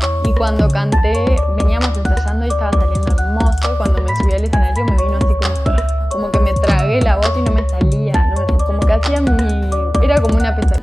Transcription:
0.02 0.24 E2 loud
0.02 0.89 C#5 medium
0.02 0.88 C#6 medium
0.02 clap loud
0.02 closed hi-hat medium
0.25 0.58 C#2 loud
0.25 kick medium
0.25 closed hi-hat medium
0.37 cross-stick loud
0.47 closed hi-hat medium
0.59 0.91 C#3 loud
0.59 kick medium
0.70 closed hi-hat medium
0.92 1.16 D2 loud
0.92 1.10 A5 loud
0.92 1.10 A6 medium
0.92 kick loud
0.92 closed hi-hat medium
1.14 1.26 F#2 loud
1.14 1.32 C#5 medium
1.14 1.32 C#6 medium
1.14 closed hi-hat medium
1.27 1.59 D2 loud
1.27 kick medium
1.37 1.55 D5 medium
1.37 1.55 D6 medium
1.37 closed hi-hat medium
1.59 2.03 D2 loud
1.59 2.02 D5 medium
1.59 2.02 D6 medium
1.59 kick loud
1.59 closed hi-hat medium
1.83 clap loud
1.83 closed hi-hat soft
1.95 closed hi-hat medium
2.05 2.70 D2 loud
2.05 2.48 F#5 medium
2.05 2.47 F#6 medium
2.05 kick medium
2.05 closed hi-hat soft
2.17 cross-stick loud
2.17 closed hi-hat medium
2.28 closed hi-hat medium
2.50 2.68 D5 medium
2.50 2.67 D6 medium
2.50 closed hi-hat medium
2.72 2.94 D2 loud
2.72 3.15 D5 medium
2.72 3.15 D6 loud
2.72 kick loud
2.72 closed hi-hat medium
2.95 3.07 D2 loud
2.95 closed hi-hat medium
2.95 open hi-hat medium
3.03 closed hi-hat medium
3.07 3.39 D2 loud
3.07 kick medium
3.07 closed hi-hat medium
3.18 3.61 F#5 medium
3.18 3.60 F#6 medium
3.18 closed hi-hat medium
3.40 3.76 D2 loud
3.40 kick loud
3.40 closed hi-hat soft
3.46 closed hi-hat medium
3.52 closed hi-hat medium
3.58 closed hi-hat medium
3.63 4.06 D5 medium
3.63 4.05 D6 medium
3.63 clap loud
3.63 closed hi-hat medium
3.75 3.85 C#2 loud
3.85 4.10 D2 loud
3.85 kick medium
3.85 closed hi-hat medium
3.97 cross-stick loud
4.08 4.19 A2 loud
4.08 4.25 B5 medium
4.08 4.26 B6 medium
4.08 closed hi-hat medium
4.16 closed hi-hat medium
4.20 4.52 D2 loud
4.20 kick medium
4.20 closed hi-hat medium
4.31 closed hi-hat medium
4.38 closed hi-hat soft
4.46 closed hi-hat soft
4.53 4.77 C#2 loud
4.53 4.70 G#5 loud
4.53 4.71 G#6 medium
4.53 kick loud
4.53 closed hi-hat medium
4.76 4.87 G#2 medium
4.76 4.93 B5 medium
4.76 4.94 B6 medium
4.76 closed hi-hat medium
4.88 5.20 C#2 loud
4.88 kick medium
4.98 5.16 C#5 medium
4.98 5.16 C#6 medium
4.98 closed hi-hat medium
5.21 5.45 C#2 loud
5.21 5.64 C#5 medium
5.21 5.64 C#6 medium
5.21 kick loud
5.21 closed hi-hat medium
5.44 5.57 E2 loud
5.44 clap loud
5.44 closed hi-hat soft
5.55 5.65 C#2 loud
5.55 closed hi-hat medium
5.66 6.09 C#2 loud
5.66 6.09 E5 medium
5.66 6.08 E6 medium
5.66 kick loud
5.66 closed hi-hat soft
5.78 cross-stick loud
5.78 closed hi-hat medium
5.89 closed hi-hat medium
6.11 6.29 C#5 medium
6.11 6.28 C#6 medium
6.11 closed hi-hat medium
6.34 6.55 C#2 loud
6.34 6.76 C#5 medium
6.34 6.76 C#6 loud
6.34 kick loud
6.34 closed hi-hat medium
6.56 6.68 C#2 loud
6.56 closed hi-hat medium
6.64 closed hi-hat medium
6.68 6.92 C#3 loud
6.68 kick medium
6.68 clap medium
6.68 closed hi-hat medium
6.79 7.21 E5 medium
6.79 7.21 E6 medium
6.79 closed hi-hat medium
6.91 7.01 G#2 loud
7.01 7.25 C#2 loud
7.01 kick loud
7.01 closed hi-hat medium
7.24 7.45 E2 loud
7.24 8.11 C#5 medium
7.24 8.10 C#6 medium
7.24 clap loud
7.24 closed hi-hat medium
7.46 7.80 C#2 loud
7.46 kick medium
7.46 closed hi-hat medium
7.58 cross-stick loud
7.69 closed hi-hat medium
7.81 8.13 C#3 loud
7.81 kick medium
7.92 closed hi-hat medium
8.14 8.38 D2 loud
8.14 8.32 A5 loud
8.14 8.32 A6 medium
8.14 kick loud
8.14 closed hi-hat medium
8.36 8.48 F#2 loud
8.36 8.54 C#5 medium
8.36 8.54 C#6 medium
8.36 closed hi-hat medium
8.49 8.81 D2 loud
8.49 kick medium
8.59 8.77 D5 medium
8.59 8.77 D6 medium
8.59 closed hi-hat medium
8.81 9.25 D2 loud
8.81 9.24 D5 medium
8.81 9.24 D6 medium
8.81 kick loud
8.81 closed hi-hat medium
9.04 clap loud
9.04 closed hi-hat soft
9.16 closed hi-hat medium
9.27 9.92 D2 loud
9.27 9.70 F#5 medium
9.27 9.69 F#6 medium
9.27 kick medium
9.27 closed hi-hat soft
9.39 cross-stick loud
9.39 closed hi-hat medium
9.49 closed hi-hat medium
9.72 9.90 D5 medium
9.72 9.89 D6 medium
9.72 closed hi-hat medium
9.94 10.16 D2 loud
9.94 10.37 D5 medium
9.94 10.37 D6 loud
9.94 kick loud
9.94 closed hi-hat medium
10.17 10.29 D2 loud
10.17 closed hi-hat medium
10.17 open hi-hat medium
10.25 closed hi-hat medium
10.29 10.61 D2 loud
10.29 kick loud
10.29 closed hi-hat medium
10.40 10.78 F#5 medium
10.40 10.78 F#6 medium
10.40 closed hi-hat medium
10.62 10.78 D2 loud
10.62 kick loud
10.62 closed hi-hat soft
10.68 closed hi-hat medium
10.74 closed hi-hat medium

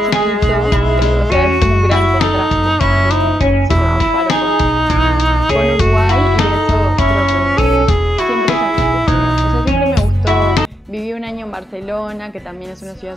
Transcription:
0.00 1.32 G#3 medium
0.12 0.59 G#4 medium
0.12 snare medium
0.12 closed hi-hat medium
0.42 0.67 B1 medium
0.42 kick medium
0.42 closed hi-hat medium
0.72 1.21 B1 medium
0.72 1.18 E4 medium
0.72 kick medium
0.72 closed hi-hat medium
1.02 snare soft
1.02 closed hi-hat medium
1.31 1.56 E2 medium
1.31 1.55 C#4 medium
1.31 1.92 F#4 medium
1.31 kick medium
1.31 closed hi-hat medium
1.61 2.36 F#1 medium
1.61 kick loud
1.61 closed hi-hat medium
1.91 2.22 E4 medium
1.91 2.14 F#4 medium
1.91 snare soft
1.91 closed hi-hat medium
2.21 2.82 D#4 medium
2.21 2.67 A4 medium
2.21 snare medium
2.21 closed hi-hat medium
2.51 2.76 F#1 medium
2.51 kick medium
2.51 closed hi-hat medium
2.80 3.30 F#1 medium
2.80 3.13 C#4 medium
2.80 3.27 E4 medium
2.80 kick medium
2.80 closed hi-hat medium
3.11 3.41 D#4 medium
3.11 closed hi-hat medium
3.41 3.65 F#1 medium
3.41 3.64 C#4 medium
3.41 kick medium
3.41 closed hi-hat soft
3.70 3.95 E1 medium
3.70 4.32 E4 medium
3.70 kick loud
3.70 closed hi-hat medium
4.00 4.23 E4 medium
4.00 kick medium
4.00 snare soft
4.00 closed hi-hat medium
4.30 5.52 D#4 medium
4.30 4.76 G#4 medium
4.30 snare medium
4.30 closed hi-hat medium
4.59 4.85 B1 medium
4.59 kick medium
4.59 closed hi-hat medium
4.90 5.39 B1 medium
4.90 5.36 E3 medium
4.90 kick medium
4.90 closed hi-hat medium
5.20 closed hi-hat medium
5.49 5.74 C#2 medium
5.49 5.72 C#4 medium
5.49 5.82 G#4 medium
5.49 closed hi-hat medium
5.79 6.53 F#1 medium
5.79 6.12 F#4 medium
5.79 kick loud
5.79 closed hi-hat medium
6.09 6.39 E4 medium
6.09 6.32 F#4 medium
6.09 closed hi-hat medium
6.38 7.01 D#4 medium
6.38 6.85 A4 medium
6.38 snare medium
6.38 closed hi-hat medium
6.69 6.93 F#1 medium
6.69 kick medium
6.69 closed hi-hat soft
6.98 7.48 F#1 medium
6.98 7.60 C#4 medium
6.98 7.44 E4 medium
6.98 kick medium
6.98 closed hi-hat medium
7.29 closed hi-hat medium
7.58 7.83 B1 medium
7.58 7.81 C#4 medium
7.58 7.91 A4 medium
7.58 kick medium
7.58 closed hi-hat medium
7.88 8.13 E1 medium
7.88 8.21 G#4 medium
7.88 kick loud
7.88 closed hi-hat medium
8.18 8.41 E4 medium
8.18 8.50 F#4 medium
8.18 closed hi-hat soft
8.48 9.10 E4 medium
8.48 8.94 G#4 medium
8.48 snare medium
8.48 closed hi-hat medium
8.78 9.03 B1 medium
8.78 kick medium
8.78 snare soft
8.78 closed hi-hat soft
9.08 9.57 B1 medium
9.08 9.54 E3 medium
9.08 9.67 D#4 medium
9.08 kick medium
9.08 closed hi-hat medium
9.38 closed hi-hat medium
9.67 9.92 E2 medium
9.67 9.90 C#4 medium
9.67 kick medium
9.67 closed hi-hat soft
9.97 10.65 F#1 medium
9.97 kick loud
9.97 closed hi-hat medium
10.27 10.59 E4 medium
10.27 10.50 F#4 medium
10.27 closed hi-hat medium
10.57 10.65 D#4 medium
10.57 10.65 A4 medium
10.57 snare medium
10.57 closed hi-hat medium

